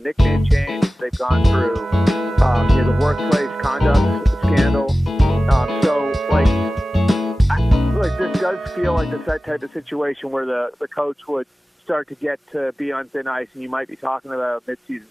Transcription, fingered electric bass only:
0.20 F#1
1.13 muted fingered electric bass stroke
1.30 E2
1.44 F#2
1.75 muted fingered electric bass stroke
1.92 F#2
2.38 F#1
2.56 F1
2.69 F#1
3.63 muted fingered electric bass stroke
3.81 B1
3.94 F#2
4.26 muted fingered electric bass stroke
4.43 F#2
4.57 B1
4.89 F1
5.20 F#1
6.14 muted fingered electric bass stroke
6.32 E2
6.45 F#2
6.78 muted fingered electric bass stroke
6.95 F#2
7.40 F#1
7.58 A#1
7.71 B1
8.66 muted fingered electric bass stroke
8.84 D#2
8.97 B2
9.29 muted fingered electric bass stroke
9.47 B2
9.79 B2
10.10 A#1

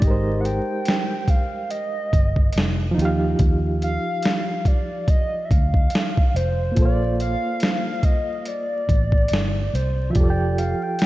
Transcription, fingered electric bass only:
0.02 G#1
2.13 G1
2.56 F1
2.98 D#2
3.40 D#2
5.51 D2
6.34 F1
6.77 A#1
8.89 A1
9.32 G1
9.74 C2
10.16 F1

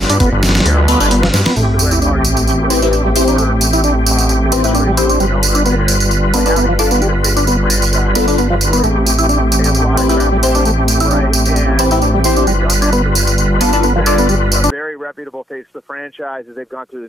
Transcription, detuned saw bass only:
0.09 G2
0.32 G1
0.65 D2
1.00 G1
1.34 G2
1.56 A1
5.20 G1
8.84 A1
12.47 G1

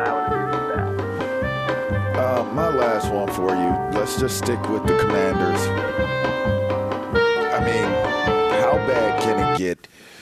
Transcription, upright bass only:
0.27 C2
0.74 G2
1.41 C2
1.88 G2
2.55 D2
3.03 A1
3.69 C2
4.16 G2
4.83 C2
5.32 G2
5.99 C2
6.44 G2
7.12 D2
7.58 A1
8.24 D2
8.72 A1
9.38 C2

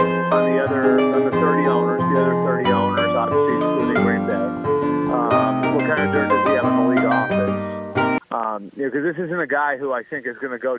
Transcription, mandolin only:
0.00 C5
0.31 D#5
0.98 D5
1.33 C5
2.65 B4
2.97 D5
3.61 D#5
3.95 F5
5.31 D#5
5.63 A#4
5.79 C5
5.97 A#4
6.30 C5
6.46 D#5
6.97 F5
7.11 G5
7.31 D#5
7.97 A#4

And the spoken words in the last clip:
on the other on the 30 owners, the other 30 owners, obviously excluding Green Bay. Um, what kind of dirt does he have in the league office? Um, you know, because this isn't a guy who I think is going to go